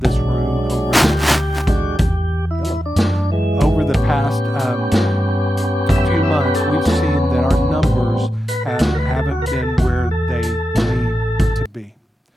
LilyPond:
<<
  \new Staff \with { instrumentName = "Tonewheel organ" } { \time 12/8 \key a \major \tempo 4. = 62 r4. <fis' g'>2~ <fis' g'>16 e'8 d'8. <e gis>4 | r2. e''16 b'16 e''16 b'16 a'16 g'16 a'8 r4 | r4 b'16 a'16 fis'16 <ais' b'>16 a'16 fis'16 <ais' b'>16 a'16 fis'8 a'2~ a'8 | }
  \new Staff \with { instrumentName = "Tonewheel organ" } { \time 12/8 \key a \major <fis gis d'>4. r4 <gis d' fis'>8 r2. | <b cis' g'>1. | <g b c'>8 r1 r4. | }
  \new Staff \with { instrumentName = "Fingered electric bass" } { \clef bass \time 12/8 \key a \major b,,4. d,4. e,4. fis,4. | a,4. g,4. fis,4. e,4. | a,4. d,4. e,4. a,,4. | }
  \new DrumStaff \with { instrumentName = "Drums" } \drummode { \time 12/8 <hh bd>4 hh8 <hh sn>4 <hh bd>8 <hh bd>4 hh8 <hh sn>4 <hh bd>8 | <hh bd>4 hh8 <hh sn>4 hh8 <hh bd>4 hh8 <hh sn>4 <hh bd>8 | <hh bd>4 hh8 <hh sn>4 hh8 <hh bd>4 hh8 <hh sn>4 <hh bd>8 | }
>>